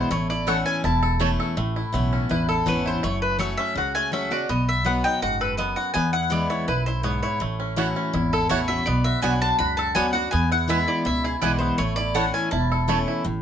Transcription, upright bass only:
0, 0, Header, 1, 2, 480
1, 0, Start_track
1, 0, Key_signature, 3, "major"
1, 0, Tempo, 364964
1, 139, Time_signature, 4, 2, 24, 8
1, 17647, End_track
2, 0, Start_track
2, 0, Title_t, "Upright bass"
2, 0, Program_c, 0, 32
2, 143, Note_on_c, 0, 33, 98
2, 816, Note_off_c, 0, 33, 0
2, 1103, Note_on_c, 0, 28, 91
2, 1776, Note_off_c, 0, 28, 0
2, 2057, Note_on_c, 0, 33, 98
2, 2395, Note_off_c, 0, 33, 0
2, 2547, Note_on_c, 0, 35, 92
2, 2952, Note_off_c, 0, 35, 0
2, 3023, Note_on_c, 0, 33, 90
2, 3430, Note_off_c, 0, 33, 0
2, 3510, Note_on_c, 0, 32, 85
2, 3914, Note_off_c, 0, 32, 0
2, 3993, Note_on_c, 0, 30, 100
2, 4663, Note_off_c, 0, 30, 0
2, 4948, Note_on_c, 0, 37, 80
2, 5620, Note_off_c, 0, 37, 0
2, 5912, Note_on_c, 0, 35, 98
2, 6582, Note_off_c, 0, 35, 0
2, 6872, Note_on_c, 0, 30, 91
2, 7542, Note_off_c, 0, 30, 0
2, 7828, Note_on_c, 0, 40, 98
2, 8500, Note_off_c, 0, 40, 0
2, 8783, Note_on_c, 0, 35, 85
2, 9457, Note_off_c, 0, 35, 0
2, 9742, Note_on_c, 0, 33, 98
2, 10416, Note_off_c, 0, 33, 0
2, 10701, Note_on_c, 0, 32, 88
2, 11109, Note_off_c, 0, 32, 0
2, 11182, Note_on_c, 0, 33, 77
2, 11589, Note_off_c, 0, 33, 0
2, 11665, Note_on_c, 0, 35, 98
2, 12001, Note_off_c, 0, 35, 0
2, 12142, Note_on_c, 0, 35, 92
2, 12549, Note_off_c, 0, 35, 0
2, 12623, Note_on_c, 0, 37, 84
2, 13030, Note_off_c, 0, 37, 0
2, 13109, Note_on_c, 0, 38, 84
2, 13513, Note_off_c, 0, 38, 0
2, 13593, Note_on_c, 0, 40, 105
2, 14262, Note_off_c, 0, 40, 0
2, 14538, Note_on_c, 0, 37, 91
2, 14946, Note_off_c, 0, 37, 0
2, 15019, Note_on_c, 0, 35, 85
2, 15427, Note_off_c, 0, 35, 0
2, 15502, Note_on_c, 0, 33, 100
2, 16175, Note_off_c, 0, 33, 0
2, 16471, Note_on_c, 0, 28, 94
2, 17141, Note_off_c, 0, 28, 0
2, 17420, Note_on_c, 0, 33, 100
2, 17647, Note_off_c, 0, 33, 0
2, 17647, End_track
0, 0, End_of_file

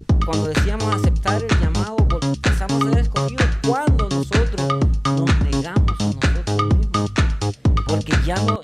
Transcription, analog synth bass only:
0, 0, Header, 1, 2, 480
1, 0, Start_track
1, 0, Tempo, 472441
1, 96, Time_signature, 4, 2, 24, 8
1, 8696, End_track
2, 0, Start_track
2, 0, Title_t, "Analog synth bass"
2, 0, Program_c, 0, 38
2, 95, Note_on_c, 0, 32, 98
2, 255, Note_off_c, 0, 32, 0
2, 334, Note_on_c, 0, 44, 85
2, 452, Note_off_c, 0, 44, 0
2, 458, Note_on_c, 0, 32, 42
2, 552, Note_off_c, 0, 32, 0
2, 576, Note_on_c, 0, 32, 104
2, 657, Note_off_c, 0, 32, 0
2, 814, Note_on_c, 0, 44, 84
2, 1055, Note_on_c, 0, 32, 92
2, 1070, Note_off_c, 0, 44, 0
2, 1136, Note_off_c, 0, 32, 0
2, 1293, Note_on_c, 0, 44, 91
2, 1411, Note_off_c, 0, 44, 0
2, 1417, Note_on_c, 0, 32, 41
2, 1512, Note_off_c, 0, 32, 0
2, 1534, Note_on_c, 0, 32, 94
2, 1616, Note_off_c, 0, 32, 0
2, 1775, Note_on_c, 0, 44, 88
2, 1856, Note_off_c, 0, 44, 0
2, 2015, Note_on_c, 0, 37, 96
2, 2175, Note_off_c, 0, 37, 0
2, 2255, Note_on_c, 0, 49, 85
2, 2372, Note_off_c, 0, 49, 0
2, 2378, Note_on_c, 0, 37, 43
2, 2472, Note_off_c, 0, 37, 0
2, 2494, Note_on_c, 0, 37, 100
2, 2576, Note_off_c, 0, 37, 0
2, 2736, Note_on_c, 0, 49, 84
2, 2975, Note_on_c, 0, 37, 94
2, 2990, Note_off_c, 0, 49, 0
2, 3056, Note_off_c, 0, 37, 0
2, 3214, Note_on_c, 0, 49, 92
2, 3330, Note_off_c, 0, 49, 0
2, 3336, Note_on_c, 0, 37, 41
2, 3431, Note_off_c, 0, 37, 0
2, 3454, Note_on_c, 0, 37, 95
2, 3536, Note_off_c, 0, 37, 0
2, 3695, Note_on_c, 0, 49, 87
2, 3776, Note_off_c, 0, 49, 0
2, 3935, Note_on_c, 0, 37, 99
2, 4096, Note_off_c, 0, 37, 0
2, 4175, Note_on_c, 0, 49, 86
2, 4291, Note_off_c, 0, 49, 0
2, 4297, Note_on_c, 0, 37, 42
2, 4391, Note_off_c, 0, 37, 0
2, 4415, Note_on_c, 0, 37, 105
2, 4496, Note_off_c, 0, 37, 0
2, 4655, Note_on_c, 0, 49, 86
2, 4895, Note_on_c, 0, 37, 94
2, 4911, Note_off_c, 0, 49, 0
2, 4976, Note_off_c, 0, 37, 0
2, 5134, Note_on_c, 0, 49, 91
2, 5375, Note_on_c, 0, 37, 82
2, 5390, Note_off_c, 0, 49, 0
2, 5456, Note_off_c, 0, 37, 0
2, 5614, Note_on_c, 0, 49, 78
2, 5696, Note_off_c, 0, 49, 0
2, 5854, Note_on_c, 0, 32, 98
2, 6015, Note_off_c, 0, 32, 0
2, 6095, Note_on_c, 0, 44, 85
2, 6212, Note_off_c, 0, 44, 0
2, 6218, Note_on_c, 0, 32, 42
2, 6312, Note_off_c, 0, 32, 0
2, 6334, Note_on_c, 0, 32, 104
2, 6416, Note_off_c, 0, 32, 0
2, 6576, Note_on_c, 0, 44, 87
2, 6815, Note_on_c, 0, 32, 95
2, 6830, Note_off_c, 0, 44, 0
2, 6896, Note_off_c, 0, 32, 0
2, 7055, Note_on_c, 0, 44, 91
2, 7173, Note_off_c, 0, 44, 0
2, 7179, Note_on_c, 0, 32, 42
2, 7272, Note_off_c, 0, 32, 0
2, 7295, Note_on_c, 0, 32, 95
2, 7376, Note_off_c, 0, 32, 0
2, 7535, Note_on_c, 0, 44, 88
2, 7616, Note_off_c, 0, 44, 0
2, 7774, Note_on_c, 0, 32, 98
2, 7935, Note_off_c, 0, 32, 0
2, 8014, Note_on_c, 0, 44, 84
2, 8131, Note_off_c, 0, 44, 0
2, 8137, Note_on_c, 0, 32, 43
2, 8231, Note_off_c, 0, 32, 0
2, 8255, Note_on_c, 0, 32, 102
2, 8336, Note_off_c, 0, 32, 0
2, 8496, Note_on_c, 0, 44, 88
2, 8696, Note_off_c, 0, 44, 0
2, 8696, End_track
0, 0, End_of_file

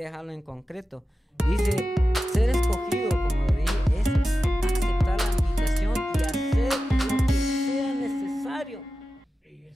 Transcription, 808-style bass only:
0, 0, Header, 1, 2, 480
1, 0, Start_track
1, 0, Key_signature, -5, "minor"
1, 0, Tempo, 379747
1, 1767, Time_signature, 4, 2, 24, 8
1, 11679, End_track
2, 0, Start_track
2, 0, Title_t, "808-style bass"
2, 0, Program_c, 0, 38
2, 1767, Note_on_c, 0, 34, 110
2, 2127, Note_on_c, 0, 49, 102
2, 2146, Note_off_c, 0, 34, 0
2, 2241, Note_off_c, 0, 49, 0
2, 2487, Note_on_c, 0, 34, 107
2, 2718, Note_off_c, 0, 34, 0
2, 2966, Note_on_c, 0, 34, 106
2, 3428, Note_off_c, 0, 34, 0
2, 3927, Note_on_c, 0, 30, 106
2, 4388, Note_off_c, 0, 30, 0
2, 4407, Note_on_c, 0, 30, 104
2, 4868, Note_off_c, 0, 30, 0
2, 4887, Note_on_c, 0, 30, 112
2, 5127, Note_on_c, 0, 49, 101
2, 5146, Note_off_c, 0, 30, 0
2, 5241, Note_off_c, 0, 49, 0
2, 5247, Note_on_c, 0, 30, 98
2, 5593, Note_off_c, 0, 30, 0
2, 5607, Note_on_c, 0, 29, 111
2, 6298, Note_off_c, 0, 29, 0
2, 6327, Note_on_c, 0, 29, 102
2, 6788, Note_off_c, 0, 29, 0
2, 6807, Note_on_c, 0, 29, 109
2, 7498, Note_off_c, 0, 29, 0
2, 11679, End_track
0, 0, End_of_file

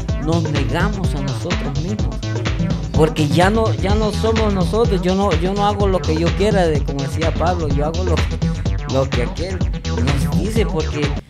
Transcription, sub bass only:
0, 0, Header, 1, 2, 480
1, 0, Start_track
1, 0, Key_signature, 1, "minor"
1, 0, Tempo, 476190
1, 86, Time_signature, 4, 2, 24, 8
1, 11285, End_track
2, 0, Start_track
2, 0, Title_t, "Sub bass"
2, 0, Program_c, 0, 38
2, 85, Note_on_c, 0, 33, 103
2, 263, Note_off_c, 0, 33, 0
2, 325, Note_on_c, 0, 45, 83
2, 755, Note_off_c, 0, 45, 0
2, 805, Note_on_c, 0, 33, 92
2, 898, Note_off_c, 0, 33, 0
2, 933, Note_on_c, 0, 33, 91
2, 1014, Note_off_c, 0, 33, 0
2, 1765, Note_on_c, 0, 31, 93
2, 1858, Note_off_c, 0, 31, 0
2, 2005, Note_on_c, 0, 33, 97
2, 2183, Note_off_c, 0, 33, 0
2, 2245, Note_on_c, 0, 45, 86
2, 2675, Note_off_c, 0, 45, 0
2, 2725, Note_on_c, 0, 33, 94
2, 2817, Note_off_c, 0, 33, 0
2, 2852, Note_on_c, 0, 33, 91
2, 2933, Note_off_c, 0, 33, 0
2, 3573, Note_on_c, 0, 40, 88
2, 3654, Note_off_c, 0, 40, 0
2, 3684, Note_on_c, 0, 45, 86
2, 3777, Note_off_c, 0, 45, 0
2, 3813, Note_on_c, 0, 36, 93
2, 3894, Note_off_c, 0, 36, 0
2, 3925, Note_on_c, 0, 28, 102
2, 4103, Note_off_c, 0, 28, 0
2, 4165, Note_on_c, 0, 40, 83
2, 4595, Note_off_c, 0, 40, 0
2, 4645, Note_on_c, 0, 28, 90
2, 4738, Note_off_c, 0, 28, 0
2, 4773, Note_on_c, 0, 28, 91
2, 4854, Note_off_c, 0, 28, 0
2, 5605, Note_on_c, 0, 26, 92
2, 5698, Note_off_c, 0, 26, 0
2, 5845, Note_on_c, 0, 28, 104
2, 6023, Note_off_c, 0, 28, 0
2, 6086, Note_on_c, 0, 40, 87
2, 6516, Note_off_c, 0, 40, 0
2, 6565, Note_on_c, 0, 28, 88
2, 6658, Note_off_c, 0, 28, 0
2, 6694, Note_on_c, 0, 28, 94
2, 6774, Note_off_c, 0, 28, 0
2, 7414, Note_on_c, 0, 40, 83
2, 7582, Note_off_c, 0, 40, 0
2, 7654, Note_on_c, 0, 28, 107
2, 7734, Note_off_c, 0, 28, 0
2, 7765, Note_on_c, 0, 28, 99
2, 7943, Note_off_c, 0, 28, 0
2, 8005, Note_on_c, 0, 40, 81
2, 8435, Note_off_c, 0, 40, 0
2, 8485, Note_on_c, 0, 28, 89
2, 8578, Note_off_c, 0, 28, 0
2, 8613, Note_on_c, 0, 28, 93
2, 8694, Note_off_c, 0, 28, 0
2, 9444, Note_on_c, 0, 26, 95
2, 9537, Note_off_c, 0, 26, 0
2, 9685, Note_on_c, 0, 28, 98
2, 9863, Note_off_c, 0, 28, 0
2, 9926, Note_on_c, 0, 40, 81
2, 10355, Note_off_c, 0, 40, 0
2, 10405, Note_on_c, 0, 28, 92
2, 10498, Note_off_c, 0, 28, 0
2, 10534, Note_on_c, 0, 28, 97
2, 10614, Note_off_c, 0, 28, 0
2, 11254, Note_on_c, 0, 35, 90
2, 11285, Note_off_c, 0, 35, 0
2, 11285, End_track
0, 0, End_of_file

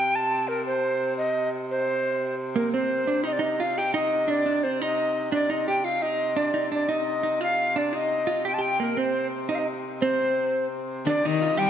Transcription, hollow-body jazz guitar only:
0, 0, Header, 1, 2, 480
1, 0, Start_track
1, 0, Key_signature, -3, "minor"
1, 0, Tempo, 347222
1, 886, Time_signature, 6, 3, 24, 8
1, 16169, End_track
2, 0, Start_track
2, 0, Title_t, "Hollow-body jazz guitar"
2, 0, Program_c, 0, 26
2, 3534, Note_on_c, 0, 58, 60
2, 3778, Note_off_c, 0, 58, 0
2, 3785, Note_on_c, 0, 60, 68
2, 4245, Note_off_c, 0, 60, 0
2, 4250, Note_on_c, 0, 62, 67
2, 4474, Note_off_c, 0, 62, 0
2, 4474, Note_on_c, 0, 63, 80
2, 4578, Note_off_c, 0, 63, 0
2, 4688, Note_on_c, 0, 63, 70
2, 4975, Note_on_c, 0, 65, 77
2, 4980, Note_off_c, 0, 63, 0
2, 5220, Note_off_c, 0, 65, 0
2, 5220, Note_on_c, 0, 67, 77
2, 5446, Note_on_c, 0, 63, 82
2, 5455, Note_off_c, 0, 67, 0
2, 5908, Note_off_c, 0, 63, 0
2, 5914, Note_on_c, 0, 62, 76
2, 6147, Note_off_c, 0, 62, 0
2, 6164, Note_on_c, 0, 62, 62
2, 6415, Note_off_c, 0, 62, 0
2, 6415, Note_on_c, 0, 60, 70
2, 6658, Note_off_c, 0, 60, 0
2, 6658, Note_on_c, 0, 63, 72
2, 7352, Note_off_c, 0, 63, 0
2, 7358, Note_on_c, 0, 62, 80
2, 7592, Note_off_c, 0, 62, 0
2, 7598, Note_on_c, 0, 63, 70
2, 7851, Note_off_c, 0, 63, 0
2, 7851, Note_on_c, 0, 67, 67
2, 8072, Note_off_c, 0, 67, 0
2, 8072, Note_on_c, 0, 65, 72
2, 8324, Note_off_c, 0, 65, 0
2, 8324, Note_on_c, 0, 63, 79
2, 8793, Note_off_c, 0, 63, 0
2, 8799, Note_on_c, 0, 62, 69
2, 9033, Note_off_c, 0, 62, 0
2, 9039, Note_on_c, 0, 63, 63
2, 9280, Note_off_c, 0, 63, 0
2, 9286, Note_on_c, 0, 62, 63
2, 9511, Note_off_c, 0, 62, 0
2, 9520, Note_on_c, 0, 63, 73
2, 9982, Note_off_c, 0, 63, 0
2, 9999, Note_on_c, 0, 63, 62
2, 10241, Note_off_c, 0, 63, 0
2, 10241, Note_on_c, 0, 65, 72
2, 10722, Note_off_c, 0, 65, 0
2, 10727, Note_on_c, 0, 62, 66
2, 10960, Note_off_c, 0, 62, 0
2, 10960, Note_on_c, 0, 63, 67
2, 11427, Note_off_c, 0, 63, 0
2, 11432, Note_on_c, 0, 65, 59
2, 11681, Note_on_c, 0, 67, 78
2, 11689, Note_off_c, 0, 65, 0
2, 11775, Note_off_c, 0, 67, 0
2, 11868, Note_on_c, 0, 67, 66
2, 12142, Note_off_c, 0, 67, 0
2, 12162, Note_on_c, 0, 58, 59
2, 12397, Note_off_c, 0, 58, 0
2, 12402, Note_on_c, 0, 60, 56
2, 13117, Note_on_c, 0, 63, 67
2, 13148, Note_off_c, 0, 60, 0
2, 13346, Note_off_c, 0, 63, 0
2, 13854, Note_on_c, 0, 60, 76
2, 14756, Note_off_c, 0, 60, 0
2, 15301, Note_on_c, 0, 62, 71
2, 15542, Note_off_c, 0, 62, 0
2, 15556, Note_on_c, 0, 63, 78
2, 15777, Note_off_c, 0, 63, 0
2, 15783, Note_on_c, 0, 65, 64
2, 15999, Note_on_c, 0, 67, 78
2, 16023, Note_off_c, 0, 65, 0
2, 16169, Note_off_c, 0, 67, 0
2, 16169, End_track
0, 0, End_of_file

